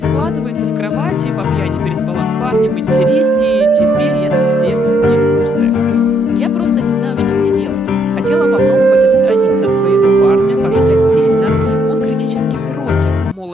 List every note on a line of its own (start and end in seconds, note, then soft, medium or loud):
0.00 0.19 F2 medium
0.00 0.20 C3 medium
0.00 0.20 D#3 medium
0.00 0.20 A3 medium
0.00 0.19 D#4 medium
0.00 0.32 A4 medium
0.20 0.57 D#3 soft
0.20 0.56 A3 soft
0.20 0.54 D#4 medium
0.55 0.92 D#3 soft
0.55 0.91 A3 soft
0.55 0.89 D#4 medium
0.90 1.08 D#3 soft
0.90 1.08 A3 medium
0.90 1.08 D#4 medium
1.08 1.42 C3 medium
1.08 1.42 D#3 medium
1.08 1.43 A3 medium
1.08 1.43 D#4 medium
1.42 1.79 F2 medium
1.42 1.76 C3 medium
1.42 1.77 D#3 medium
1.42 1.78 A3 medium
1.42 1.79 D#4 medium
1.78 1.97 C3 medium
1.78 1.97 D#3 medium
1.78 1.96 A3 medium
1.78 1.95 D#4 medium
1.96 2.14 D#3 soft
1.96 2.14 A3 soft
1.96 2.15 D#4 medium
2.13 2.48 D3 medium
2.13 2.49 F#3 medium
2.13 2.50 A3 medium
2.13 2.51 D4 medium
2.50 2.68 D3 soft
2.50 2.69 F#3 soft
2.50 2.68 A3 soft
2.50 2.67 D4 soft
2.50 2.66 A4 medium
2.69 2.86 F#3 soft
2.69 2.86 A3 soft
2.69 2.87 D4 soft
2.87 3.05 D3 medium
2.87 3.05 F#3 medium
2.87 3.04 A3 medium
2.87 3.04 D4 medium
2.87 3.61 C5 loud
3.05 3.78 F#3 soft
3.05 3.77 A3 soft
3.05 3.77 D4 soft
3.60 4.34 D5 loud
3.77 3.94 F#3 soft
3.77 3.94 A3 medium
3.77 3.95 D4 medium
3.94 4.29 D3 soft
3.94 4.29 F#3 medium
3.94 4.30 A3 medium
3.94 4.31 D4 medium
4.30 4.64 D3 medium
4.30 4.65 F#3 medium
4.30 4.66 A3 medium
4.30 4.67 D4 medium
4.30 4.68 C5 medium
4.65 4.83 D3 soft
4.65 4.84 F#3 medium
4.65 4.84 A3 medium
4.65 4.83 D4 medium
4.65 6.09 A#4 loud
4.84 5.03 F#3 soft
4.84 5.02 A3 soft
4.84 5.02 D4 soft
5.02 5.38 G2 medium
5.02 5.36 D3 medium
5.02 5.37 G3 medium
5.02 5.38 A#3 medium
5.02 5.38 D4 medium
5.38 5.55 D3 medium
5.38 5.56 G3 soft
5.38 5.55 A#3 medium
5.38 5.53 D4 medium
5.55 5.73 G3 soft
5.55 5.73 A#3 medium
5.55 5.73 D4 soft
5.73 5.91 G2 medium
5.73 5.91 D3 medium
5.73 5.91 G3 medium
5.73 5.91 A#3 medium
5.73 5.89 D4 loud
5.91 6.28 G3 soft
5.91 6.27 A#3 medium
5.91 6.25 D4 medium
6.26 6.64 G3 soft
6.26 6.63 A#3 soft
6.26 6.61 D4 soft
6.62 6.79 G3 medium
6.62 6.79 A#3 medium
6.62 6.80 D4 medium
6.79 7.16 D3 medium
6.79 7.16 G3 medium
6.79 7.16 A#3 medium
6.79 7.17 D4 medium
7.16 7.52 G2 medium
7.16 7.51 D3 medium
7.16 7.52 G3 medium
7.16 7.53 A#3 medium
7.16 7.53 D4 medium
7.51 7.70 C3 medium
7.51 7.70 G3 medium
7.51 7.69 C4 medium
7.51 7.67 D4 medium
7.69 7.87 G3 soft
7.69 7.87 C4 soft
7.69 7.87 D4 medium
7.87 8.21 C3 medium
7.87 8.23 G3 medium
7.87 8.23 C4 loud
7.87 8.24 D4 medium
8.23 8.41 C3 soft
8.23 8.41 G3 medium
8.23 8.40 C4 medium
8.23 8.39 D4 soft
8.23 8.60 A#4 medium
8.40 8.57 G3 soft
8.40 8.58 C4 soft
8.40 8.58 D4 soft
8.57 8.76 C3 medium
8.57 8.77 G3 medium
8.57 8.76 C4 medium
8.57 8.74 D4 medium
8.57 9.29 C5 loud
8.76 9.13 G3 soft
8.76 9.12 C4 soft
8.76 9.11 D4 soft
9.12 9.49 G3 soft
9.12 9.48 C4 soft
9.12 9.47 D4 medium
9.29 9.63 A4 loud
9.48 9.66 G3 soft
9.48 9.67 C4 soft
9.48 9.66 D4 medium
9.64 10.01 C3 medium
9.64 10.02 G3 medium
9.64 10.69 G4 loud
9.68 10.02 C4 medium
9.68 10.03 D4 medium
10.02 10.37 C3 medium
10.02 10.38 G3 medium
10.02 10.39 C4 medium
10.02 10.39 D4 medium
10.38 10.56 C3 medium
10.38 10.56 D#3 medium
10.38 10.57 A3 medium
10.38 10.56 C4 medium
10.57 10.74 D#3 soft
10.57 10.74 A3 soft
10.57 10.74 C4 medium
10.71 11.10 F2 medium
10.71 11.09 C3 medium
10.71 11.10 D#3 medium
10.71 12.83 A4 loud
10.75 11.10 A3 medium
10.75 11.10 C4 medium
11.10 11.28 C3 soft
11.10 11.28 D#3 soft
11.10 11.28 A3 soft
11.10 11.27 C4 medium
11.28 11.46 D#3 soft
11.28 11.46 A3 soft
11.28 11.46 C4 soft
11.46 11.63 F2 medium
11.46 11.64 C3 medium
11.46 11.64 D#3 medium
11.46 11.64 A3 medium
11.46 11.64 C4 medium
11.65 12.01 D#3 soft
11.65 12.01 A3 medium
11.65 11.99 C4 medium
12.00 12.37 D#3 soft
12.00 12.35 A3 soft
12.00 12.34 C4 medium
12.35 12.52 D#3 soft
12.35 12.53 A3 medium
12.35 12.53 C4 medium
12.52 12.87 C3 medium
12.52 12.87 D#3 medium
12.52 12.88 A3 medium
12.52 12.88 C4 medium
12.87 13.23 F2 medium
12.87 13.22 C3 medium
12.87 13.24 D#3 medium
12.87 13.24 A3 medium
12.87 13.25 C4 loud
13.24 13.31 C3 medium
13.24 13.31 D#3 medium
13.24 13.31 A3 medium
13.24 13.31 C4 medium